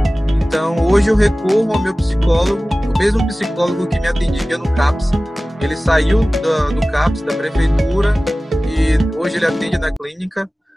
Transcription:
Already playing: sub bass G#1, analog synth pad C#3 E3 G#3 E4, grand piano C#4 E4 G#4
0.05 synth pluck E5, kick, closed hi-hat
0.17 muted clean electric guitar stroke, closed hi-hat
0.29 clean electric guitar E4, closed hi-hat
0.41 grand piano C#4 E4 G#4, clean electric guitar C#4, kick, closed hi-hat
0.53 clean electric guitar C#4, snare, clap, closed hi-hat
0.66 closed hi-hat
0.77 sub bass B1, grand piano C#4 E4 G#4, muted clean electric guitar stroke, kick, closed hi-hat
0.89 clean electric guitar B3, closed hi-hat
1.01 closed hi-hat
1.14 sub bass G#1, closed hi-hat
1.25 grand piano C#4 E4 G#4, clean electric guitar C#4, kick, closed hi-hat
1.38 closed hi-hat
1.50 snare, clap, closed hi-hat
1.62 closed hi-hat
1.74 clean electric guitar B3, grand piano C#4 E4 G#4, synth pluck A5, kick, open hi-hat
1.87 closed hi-hat
1.98 sub bass A1, analog synth pad C#3 A3, grand piano C#4 E4 A4, kick, closed hi-hat
2.11 muted clean electric guitar stroke, closed hi-hat
2.23 clean electric guitar E4, closed hi-hat
2.34 grand piano C#4 E4 A4, clean electric guitar C#4, kick, closed hi-hat
2.47 clean electric guitar C#4, snare, clap, closed hi-hat
2.59 closed hi-hat
2.71 sub bass F#1, grand piano C#4 E4 A4, synth pluck G#5, muted clean electric guitar stroke, kick, closed hi-hat
2.83 clean electric guitar B3, closed hi-hat
2.95 synth pluck A5, kick, closed hi-hat
3.07 sub bass A1, closed hi-hat
3.19 clean electric guitar A3, grand piano C#4 E4 A4, synth pluck F#5, kick, closed hi-hat
3.32 closed hi-hat
3.44 synth pluck E5, snare, clap, closed hi-hat
3.56 closed hi-hat
3.67 grand piano C#4 E4 A4, clean electric guitar C#4, open hi-hat
3.80 closed hi-hat
3.92 sub bass E1, analog synth pad B2 E3 G#3, grand piano B3 E4 G#4, synth pluck E5, kick, closed hi-hat
4.04 muted clean electric guitar stroke, closed hi-hat
4.16 clean electric guitar E4, closed hi-hat
4.28 grand piano B3 E4 F#4, clean electric guitar C#4, kick, closed hi-hat
4.40 clean electric guitar C#4, snare, clap, closed hi-hat
4.53 closed hi-hat
4.64 sub bass C#2, grand piano B3 E4 G#4, muted clean electric guitar stroke, kick, closed hi-hat
4.76 clean electric guitar B3, closed hi-hat
4.89 closed hi-hat
5.01 sub bass E1, closed hi-hat
5.13 clean electric guitar G#3, grand piano B3 E4 G#4, kick, closed hi-hat
5.26 closed hi-hat
5.37 snare, clap, closed hi-hat
5.50 closed hi-hat
5.61 grand piano B3 E4 G#4, clean electric guitar C#4, kick, open hi-hat
5.74 closed hi-hat
5.85 sub bass A1, analog synth pad C#3 A3 E4, grand piano C#4 E4 A4, kick, closed hi-hat
5.98 muted clean electric guitar stroke, closed hi-hat
6.10 clean electric guitar E4, closed hi-hat
6.22 grand piano C#4 E4 F#4, clean electric guitar C#4, kick, closed hi-hat
6.34 clean electric guitar C#4, synth pluck C#5, snare, clap, closed hi-hat
6.46 closed hi-hat
6.58 sub bass F#1, grand piano C#4 E4 A4, muted clean electric guitar stroke, kick, closed hi-hat
6.70 clean electric guitar B3, closed hi-hat
6.82 synth pluck E5, kick, closed hi-hat
6.94 sub bass A1, closed hi-hat
7.06 clean electric guitar A3, grand piano C#4 E4 A4, kick, closed hi-hat
7.19 closed hi-hat
7.30 synth pluck C#5, snare, clap, closed hi-hat
7.43 closed hi-hat
7.55 sub bass G#1, analog synth pad G#3, grand piano C#4 E4 G#4, clean electric guitar C#4, open hi-hat
7.67 closed hi-hat
7.79 synth pluck C#5, kick, closed hi-hat
7.91 muted clean electric guitar stroke, closed hi-hat
8.03 clean electric guitar E4, closed hi-hat
8.15 clean electric guitar C#4, grand piano C#4 E4 G#4, kick, closed hi-hat
8.27 clean electric guitar C#4, synth pluck B4, snare, clap, closed hi-hat
8.40 closed hi-hat
8.52 sub bass G#1, grand piano C#4 E4 G#4, synth pluck A4, muted clean electric guitar stroke, kick, closed hi-hat
8.64 clean electric guitar B3, closed hi-hat
8.76 sub bass A1, analog synth pad A3, grand piano C#4 E4 A4, closed hi-hat
8.88 sub bass A1, closed hi-hat
9.00 clean electric guitar A3, grand piano C#4 E4 A4, kick, closed hi-hat
9.13 closed hi-hat
9.24 synth pluck C#5, snare, closed hi-hat
9.30 snare
9.36 snare, closed hi-hat
9.43 snare
9.48 grand piano C#4 E4 A4, clean electric guitar C#4, snare, open hi-hat
9.55 snare
9.61 snare, closed hi-hat
9.67 snare
9.73 sub bass E1, grand piano C#4 E4 G#4, synth pluck E5, kick

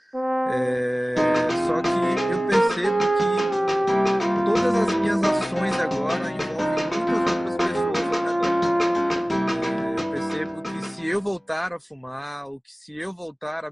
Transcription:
0.15 trombone C4
1.16 upright bass F1, nylon-string guitar F3 C4 D#4 G#4, trombone D#4, kick, closed hi-hat
1.34 cross-stick
1.49 nylon-string guitar C4 D#4 G#4, trombone F4, cross-stick, closed hi-hat
1.65 kick
1.84 upright bass C2, nylon-string guitar C3, trombone F4, kick, cross-stick, closed hi-hat
2.02 nylon-string guitar C4 D#4 G#4
2.17 trombone G#4, cross-stick, closed hi-hat
2.33 kick, closed hi-hat
2.52 upright bass A#1, nylon-string guitar A#3 C#4 G#4 C5, trombone A#4, kick, cross-stick, closed hi-hat
2.70 cross-stick, closed hi-hat
2.84 nylon-string guitar C#4 G#4 C5, trombone G#4, closed hi-hat
3.00 kick, cross-stick, closed hi-hat
3.20 upright bass A#1, nylon-string guitar F3, kick, closed hi-hat
3.38 nylon-string guitar C#4 G#4 C5, cross-stick, closed hi-hat
3.52 upright bass B1, trombone G4, closed hi-hat
3.68 kick, cross-stick
3.87 upright bass C2, nylon-string guitar C3 G3 A#3 E4, kick, closed hi-hat
4.05 cross-stick, closed hi-hat
4.20 nylon-string guitar G3 A#3, trombone F4, cross-stick, closed hi-hat
4.36 kick
4.55 upright bass G2, nylon-string guitar G2, kick, cross-stick, closed hi-hat
4.73 nylon-string guitar G3 A#3 E4, closed hi-hat
4.88 trombone E4, cross-stick, closed hi-hat
5.04 kick
5.23 upright bass C2, nylon-string guitar C3 F#3 G#3 D#4, trombone D#4, kick, cross-stick, closed hi-hat
5.41 cross-stick
5.55 nylon-string guitar F#3 G#3 D#4, trombone C4, closed hi-hat
5.71 kick, cross-stick
5.91 upright bass C2, nylon-string guitar C3, kick, closed hi-hat
6.09 nylon-string guitar F#3 G#3 D#4, cross-stick, closed hi-hat
6.23 upright bass C2, closed hi-hat
6.39 kick, cross-stick
6.58 upright bass C#2, nylon-string guitar C#3 F3 G#3 C4, trombone D#4, kick, closed hi-hat
6.77 cross-stick
6.91 trombone F4, cross-stick, closed hi-hat
7.07 nylon-string guitar F3 G#3 C4, kick
7.27 upright bass F2, nylon-string guitar G#2, kick, cross-stick, closed hi-hat
7.59 nylon-string guitar F3 G#3 C4, trombone F4, cross-stick, closed hi-hat
7.75 trombone G#4, kick, closed hi-hat
7.94 upright bass A#1, nylon-string guitar A#2 F3 G#3 C#4, trombone F4, kick, cross-stick, closed hi-hat
8.12 cross-stick, closed hi-hat
8.27 closed hi-hat
8.43 nylon-string guitar F3 G#3 C#4, kick, cross-stick, closed hi-hat
8.62 upright bass A#1, nylon-string guitar F2, kick, closed hi-hat
8.80 cross-stick, closed hi-hat
8.95 upright bass B1, nylon-string guitar F3 G#3 C#4, closed hi-hat
9.10 kick, cross-stick
9.30 upright bass C2, nylon-string guitar C3 G3 A#3 E4, trombone E4, kick, closed hi-hat
9.48 cross-stick, closed hi-hat
9.62 nylon-string guitar G3 A#3 E4, cross-stick, closed hi-hat
9.78 kick
9.97 upright bass G2, nylon-string guitar G2, kick, cross-stick, closed hi-hat
10.15 nylon-string guitar G3 A#3 E4, closed hi-hat
10.30 cross-stick, closed hi-hat
10.46 kick
10.65 upright bass C2, nylon-string guitar C3 G3 A#3 E4, kick, cross-stick, closed hi-hat
10.82 cross-stick
10.97 nylon-string guitar G3 A#3 E4, closed hi-hat
11.13 kick, cross-stick
11.32 upright bass C2, nylon-string guitar G2, kick, closed hi-hat
11.50 nylon-string guitar G3 A#3 E4, cross-stick, closed hi-hat
11.65 upright bass A#1, closed hi-hat
11.78 upright bass C2, kick, cross-stick

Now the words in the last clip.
é, só que eu percebo que todas as minhas ações agora envolvem muitas outras pessoas ao redor. É, eu percebo que se eu voltar a fumar, ou que se eu voltar a